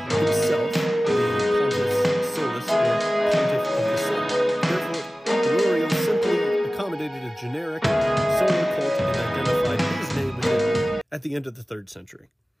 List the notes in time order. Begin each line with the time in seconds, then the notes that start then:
0.09 G#1 G#2 F#3 A#3 B3 D#4 A#4 F#5 G#5 A#5, closed hi-hat
0.27 closed hi-hat
0.42 closed hi-hat
0.73 A#4, snare, closed hi-hat
1.03 G#2 F#3 G#3 B3 D#4 G#4, open hi-hat
1.07 F#1
1.39 closed hi-hat
1.70 G#1 B4, closed hi-hat
1.91 closed hi-hat
2.05 snare, closed hi-hat
2.35 G#2 F#3 A#3 B3 D#4, closed hi-hat
2.65 C#2 D#3 E3 G#3 B3 G#4 C#5 E5 G#5 D#6, closed hi-hat
2.85 closed hi-hat
3.01 closed hi-hat
3.17 C#2 E3 G#3 B3 D#4 D#5
3.32 F#3 F#4, snare, closed hi-hat
3.65 E3 E4 C#5, open hi-hat
3.80 C#2 E3 G#3 B3 D#4
3.97 closed hi-hat
4.29 B4, closed hi-hat
4.49 closed hi-hat
4.62 E3 E4, snare, closed hi-hat
4.94 closed hi-hat
5.25 G#2 F#3 A#3 B3 D#4 A#4 F#5 G#5, closed hi-hat
5.43 closed hi-hat
5.59 closed hi-hat
5.90 A#4, snare, closed hi-hat
6.19 G#2 F#3 A#3 B3 D#4 G#4, closed hi-hat
7.82 C#2 D#3 E3 G#3 B3 G#4 C#5 E5 G#5 D#6, kick, closed hi-hat
8.01 closed hi-hat
8.17 kick, closed hi-hat
8.33 C#2 E3 G#3 B3 D#4 D#5
8.48 F#3 F#4, snare, closed hi-hat
8.80 E3 E4 C#5, open hi-hat
8.97 F#1 C#2 E3 G#3 B3 D#4, kick
9.14 closed hi-hat
9.45 B4, kick, closed hi-hat
9.65 G#1, closed hi-hat
9.78 E3 E4, snare, closed hi-hat
10.10 G1, kick, closed hi-hat
10.41 G#1 G#2 F#3 A#3 B3 D#4 A#4 F#5 G#5 A#5, closed hi-hat
10.59 closed hi-hat
10.75 kick, closed hi-hat